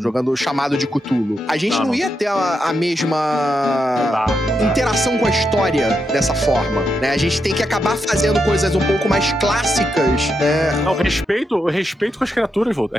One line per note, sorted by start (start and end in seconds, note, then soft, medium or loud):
0.40 0.60 F3 soft
0.40 0.60 C4 medium
0.40 0.60 E4 medium
0.40 0.60 A4 soft
0.72 0.83 F3 medium
0.72 0.83 C4 medium
0.72 0.83 E4 medium
0.72 0.83 A4 medium
1.04 1.15 F3 medium
1.04 1.15 C4 medium
1.04 1.15 E4 medium
1.04 1.16 A4 medium
1.36 1.57 E3 soft
1.36 1.57 B3 soft
1.36 1.57 D4 soft
1.36 1.57 G#4 soft
1.69 1.80 E3 medium
1.69 1.80 B3 medium
1.69 1.80 D4 medium
1.69 1.80 G#4 medium
2.02 2.12 E3 medium
2.02 2.13 B3 medium
2.02 2.13 D4 medium
2.02 2.13 G#4 medium
2.34 2.54 D3 medium
2.34 2.54 F3 medium
2.34 2.55 C4 medium
2.34 2.55 D4 medium
2.34 2.55 A4 medium
2.67 2.77 D3 medium
2.67 2.77 F3 medium
2.67 2.77 C4 medium
2.67 2.77 D4 medium
2.67 2.78 A4 medium
2.99 3.09 D3 medium
2.99 3.09 F3 medium
2.99 3.10 C4 medium
2.99 3.10 D4 medium
2.99 3.10 A4 medium
3.31 3.51 E3 medium
3.31 3.51 B3 soft
3.31 3.51 D4 medium
3.31 3.52 G#4 medium
3.63 3.74 E3 medium
3.63 3.74 B3 medium
3.63 3.74 D4 medium
3.63 3.74 G#4 medium
3.96 4.06 E3 medium
3.96 4.06 B3 medium
3.96 4.07 D4 medium
3.96 4.07 G#4 medium
4.26 5.04 A1 medium
4.26 4.47 E3 medium
4.26 4.48 G3 medium
4.26 4.48 C4 medium
4.26 4.48 E4 medium
4.26 4.46 A4 medium
4.26 4.48 A4 medium
4.26 4.46 C5 medium
4.48 4.77 C5 medium
4.48 4.77 E5 medium
4.60 4.70 E3 medium
4.60 4.71 G3 medium
4.60 4.71 C4 medium
4.60 4.71 E4 medium
4.60 4.71 A4 medium
4.79 4.91 C4 soft
4.79 4.92 E4 soft
4.79 4.91 A4 soft
4.92 5.03 E3 medium
4.92 5.03 G3 medium
4.92 5.03 C4 medium
4.92 5.03 E4 medium
4.92 5.04 A4 medium
4.92 5.22 E5 medium
4.92 5.24 G5 medium
5.12 5.24 C4 soft
5.12 5.24 E4 soft
5.12 5.24 A4 soft
5.24 6.01 E1 medium
5.24 5.45 E3 medium
5.24 5.45 G3 medium
5.24 5.45 C4 medium
5.24 5.45 E4 medium
5.24 5.45 A4 medium
5.24 5.72 E5 medium
5.24 5.77 A5 loud
5.56 5.67 E3 medium
5.56 5.68 G3 medium
5.56 5.68 C4 medium
5.56 5.68 E4 medium
5.56 5.68 A4 medium
5.76 5.88 C4 soft
5.76 5.89 E4 soft
5.76 5.88 A4 soft
5.76 5.88 E5 medium
5.76 5.90 G5 medium
5.89 5.99 E3 medium
5.89 6.00 G3 medium
5.89 6.00 C4 medium
5.89 6.00 E4 medium
5.89 6.00 A4 medium
5.89 6.05 C5 medium
5.89 5.95 F5 medium
6.08 6.21 C4 soft
6.08 6.21 E4 soft
6.08 6.20 A4 soft
6.08 6.41 C5 medium
6.08 6.42 E5 medium
6.21 6.98 A1 medium
6.21 6.41 E3 medium
6.21 6.41 G3 medium
6.21 6.41 C4 medium
6.21 6.42 E4 medium
6.21 6.42 A4 medium
6.41 6.53 B4 medium
6.41 6.54 D5 medium
6.54 6.64 E3 medium
6.54 6.65 G3 medium
6.54 6.65 C4 medium
6.54 6.65 E4 medium
6.54 6.65 A4 medium
6.54 7.15 A4 medium
6.54 7.15 C5 medium
6.72 6.85 C4 soft
6.72 6.85 E4 soft
6.72 6.85 A4 soft
6.86 6.96 E3 medium
6.86 6.97 G3 medium
6.86 6.97 C4 medium
6.86 6.97 E4 medium
6.86 6.97 A4 medium
7.05 7.17 C4 soft
7.05 7.18 E4 soft
7.05 7.17 A4 medium
7.17 7.94 E1 medium
7.17 7.38 E3 medium
7.17 7.38 G3 medium
7.17 7.38 C4 medium
7.17 7.38 E4 medium
7.17 7.39 A4 medium
7.50 7.61 E3 medium
7.50 7.61 G3 medium
7.50 7.61 C4 medium
7.50 7.61 E4 medium
7.50 7.61 A4 medium
7.69 7.82 C4 soft
7.69 7.82 E4 soft
7.69 7.81 A4 soft
7.82 7.93 E3 medium
7.82 7.93 G3 medium
7.82 7.93 C4 medium
7.82 7.93 E4 medium
7.82 7.94 A4 medium
8.02 8.15 C4 soft
8.02 8.15 E4 soft
8.02 8.14 A4 soft
8.13 8.91 D2 medium
8.13 8.35 D3 medium
8.13 8.35 F3 medium
8.13 8.35 C4 medium
8.13 8.35 D4 medium
8.13 8.32 A4 medium
8.13 8.36 A4 medium
8.13 8.35 D5 medium
8.35 8.65 D5 medium
8.35 8.65 F5 medium
8.48 8.58 D3 medium
8.48 8.58 F3 medium
8.48 8.58 C4 medium
8.48 8.58 D4 medium
8.48 8.59 A4 medium
8.67 8.79 C4 soft
8.67 8.79 D4 medium
8.67 8.79 A4 medium
8.78 8.90 D3 medium
8.78 8.90 F3 medium
8.78 8.90 C4 medium
8.78 8.90 D4 medium
8.78 8.90 A4 medium
8.78 9.08 D5 medium
8.78 9.10 G5 medium
8.99 9.11 C4 soft
8.99 9.11 D4 soft
8.99 9.11 A4 medium
9.10 9.88 A1 medium
9.10 9.31 D3 medium
9.10 9.32 F3 medium
9.10 9.32 C4 medium
9.10 9.32 D4 medium
9.10 9.32 A4 medium
9.10 9.59 F5 medium
9.10 9.64 A5 medium
9.43 9.54 D3 medium
9.43 9.54 F3 medium
9.43 9.54 C4 medium
9.43 9.54 D4 medium
9.43 9.55 A4 medium
9.62 9.74 C4 soft
9.62 9.75 D4 soft
9.62 9.75 A4 soft
9.62 9.74 E5 medium
9.62 9.77 G5 medium
9.75 9.86 D3 medium
9.75 9.86 F3 medium
9.75 9.87 C4 medium
9.75 9.87 D4 medium
9.75 9.87 A4 medium
9.75 9.94 D5 medium
9.75 9.96 F5 medium
9.94 10.06 C4 soft
9.94 10.07 D4 soft
9.94 10.07 A4 soft
9.94 10.25 F5 medium
9.94 10.26 A5 loud
10.07 10.85 D2 medium
10.07 10.28 D3 medium
10.07 10.28 F3 medium
10.07 10.28 C4 medium
10.07 10.28 D4 medium
10.07 10.28 A4 medium
10.27 10.41 E5 medium
10.27 10.42 G5 medium
10.39 10.51 D3 medium
10.39 10.51 F3 medium
10.39 10.51 C4 medium
10.39 10.51 D4 medium
10.39 10.51 A4 medium
10.39 11.04 D5 medium
10.39 11.05 F5 medium
10.59 10.71 C4 soft
10.59 10.71 D4 soft
10.59 10.72 A4 soft
10.71 10.83 D3 medium
10.71 10.83 F3 medium
10.71 10.83 C4 medium
10.71 10.83 D4 medium
10.71 10.83 A4 medium
10.91 11.04 C4 soft
10.91 11.04 D4 medium
10.91 11.04 A4 medium
11.03 11.25 A1 medium
11.03 11.25 E3 medium
11.03 11.25 G3 medium
11.03 11.25 C4 medium
11.03 11.25 E4 medium
11.03 11.25 A4 medium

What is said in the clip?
Jogando o chamado de Cthulhu. A gente Não, não, ia ter a, a mesma Não dá, não dá. interação com a história dessa forma, né? A gente tem que acabar fazendo coisas um pouco mais clássicas, né? Não, respeito, respeito com as criaturas, Voltor.